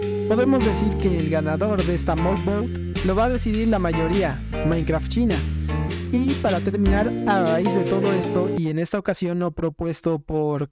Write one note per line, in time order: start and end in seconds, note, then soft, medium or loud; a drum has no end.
0.00 0.58 G2 medium
0.00 0.43 G#4 medium
0.00 ride medium
0.42 1.16 G4 medium
0.59 1.17 D2 medium
0.59 1.18 G3 medium
0.59 1.19 A#3 medium
0.59 1.19 F4 medium
0.59 1.19 A4 medium
0.59 snare medium
0.59 hi-hat pedal medium
0.59 ride medium
1.00 ride soft
1.18 1.75 F#2 medium
1.18 ride medium
1.77 2.34 C#2 medium
1.77 snare medium
1.77 hi-hat pedal soft
1.77 ride medium
2.17 2.34 F3 medium
2.17 2.35 C4 medium
2.17 2.35 E4 medium
2.17 2.35 A4 medium
2.17 ride soft
2.36 2.93 F2 medium
2.36 ride medium
2.94 3.52 F1 medium
2.94 snare medium
2.94 hi-hat pedal soft
2.94 ride medium
3.34 ride soft
3.54 4.11 A1 medium
3.54 ride medium
3.92 4.10 F3 medium
3.92 4.10 C4 medium
3.92 4.11 E4 medium
3.92 4.11 A4 medium
4.12 4.31 B1 medium
4.12 snare medium
4.12 hi-hat pedal medium
4.12 ride medium
4.31 4.51 A1 medium
4.51 4.69 F1 medium
4.51 4.70 A#3 medium
4.51 4.70 D#4 medium
4.51 4.70 G4 medium
4.70 5.28 C2 medium
4.70 ride soft
5.29 5.86 D#2 medium
5.29 snare medium
5.29 hi-hat pedal soft
5.29 ride medium
5.68 5.86 D#3 medium
5.68 5.87 A3 medium
5.68 5.87 D4 medium
5.68 ride soft
5.88 6.45 F2 medium
5.88 snare soft
6.28 snare medium
6.46 7.04 G2 medium
6.46 snare medium
6.46 hi-hat pedal medium
6.85 7.03 F3 medium
6.85 7.04 A3 medium
6.85 7.04 D4 medium
6.85 7.41 D4 medium
6.85 7.45 F4 medium
6.85 kick medium
6.85 ride medium
7.05 7.62 A#2 medium
7.45 7.55 F4 medium
7.45 7.54 A4 medium
7.45 snare soft
7.64 8.21 C3 medium
7.64 8.01 F4 medium
7.64 8.05 A#4 medium
7.64 hi-hat pedal medium
7.64 ride medium
7.84 snare soft
8.02 8.58 F3 medium
8.02 8.58 A3 medium
8.02 8.58 D4 medium
8.02 8.23 F4 medium
8.02 8.24 A4 medium
8.02 snare soft
8.22 8.58 A2 medium
8.22 8.58 D4 medium
8.22 8.58 G#4 medium
8.22 ride medium